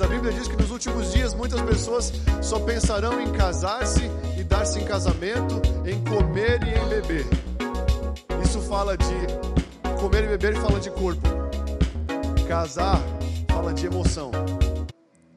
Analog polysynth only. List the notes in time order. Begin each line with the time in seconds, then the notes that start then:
0.03 B3 F#4 G#4 A#4 B4
0.10 C#5
0.87 B3 F#4 G#4 A#4 C#5
1.57 B3 F#4 G#4 A#4 C#5
2.27 C#4 E4 G#4 B4 D#5
3.11 C#4 E4 G#4 B4 D#5
3.81 C#4 E4 G#4 B4 D#5
4.51 C#4 D#4 F#4 A#4 D#5
5.35 C#4 D#4 F#4 A#4 D#5
6.06 C#4 D#4 F#4 A#4 C#5
6.13 D#5
6.20 C#5 A#5
6.48 G#5
6.62 A#4 F#5
6.75 A#3 F#4 G#4 A#4 C#5
6.82 B3
7.60 B3 F#4 G#4 A#4 C#5
8.29 B3 F#4 G#4 A#4 C#5
9.00 B3 F#4 G#4 A#4 C#5
9.84 B3 F#4 G#4 A#4 C#5
10.54 B3 F#4 G#4 A#4 C#5
11.24 C#4 E4 G#4 B4 D#5
12.09 C#4 E4 G#4 B4 D#5
12.78 C#4 E4 G#4 B4 D#5
13.49 C#4 D#4 F#4 A#4 D#5
14.33 C#4 D#4 F#4 A#4 D#5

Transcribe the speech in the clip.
A Bíblia diz que nos últimos dias muitas pessoas só pensarão em casar-se e dar-se em casamento, em comer e em beber. Isso fala de comer e beber fala de corpo. Casar fala de emoção.